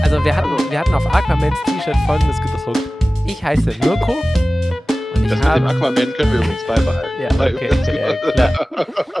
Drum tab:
CC |----------------|----------------|----------------|--x-----------x-|
HH |x-x-x-xxx-xxx-o-|x-x-x-xxx-xxx-o-|x-x-x-x-x-xxx-o-|----------------|
CP |----x-------x---|----x-------x---|----x-------x---|----------------|
SD |----o-------o---|----o-------o---|----o-------o---|--o---o--o----o-|
BD |o-----o-o-----o-|o-----o---------|o-----o-o-----o-|--o---o--o----o-|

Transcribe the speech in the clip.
Also wir hatten, Also- wir hatten auf Aquamans T-Shirt folgendes gedruckt. Ich heiße Mirko und ich das mit dem habe. Aquaman können wir übrigens beibehalten. Ja, okay, ja, klar.